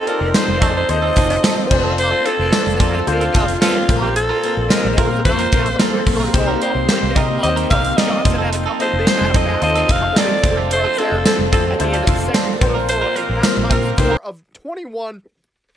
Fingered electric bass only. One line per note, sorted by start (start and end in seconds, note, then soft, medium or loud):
0.21 0.31 F1 medium
0.48 0.58 F1 loud
0.62 0.82 F2 loud
0.89 1.09 D#2 loud
1.17 1.37 F1 medium
1.71 2.12 F1 loud
2.39 2.49 F1 loud
2.66 2.77 F1 loud
2.80 3.00 F2 loud
3.07 3.28 D2 loud
3.35 3.55 F1 loud
3.89 4.30 A#1 loud
4.57 4.67 A#1 medium
4.85 4.95 A#1 medium
4.98 5.27 A#2 loud
5.25 5.46 F2 loud
5.53 5.73 A#1 medium
6.07 6.27 B1 loud
6.34 6.55 C2 loud
6.75 6.85 C2 loud
7.03 7.13 C2 medium
7.16 7.37 C3 loud
7.44 7.64 D#2 medium
7.71 7.91 C2 loud
8.25 8.66 F1 loud
8.93 9.04 F1 medium
9.21 9.31 F1 loud
9.34 9.55 F2 loud
9.62 9.82 D#2 loud
9.89 10.10 F1 loud
10.44 10.84 F1 loud
11.12 11.22 F1 loud
11.39 11.49 F1 loud
11.53 11.73 F2 loud
11.80 12.00 D2 loud
12.07 12.28 F1 loud
12.62 13.03 A#1 loud
13.29 13.40 A#1 loud
13.57 13.67 A#1 medium
13.71 13.91 A#2 medium
13.98 14.17 C2 loud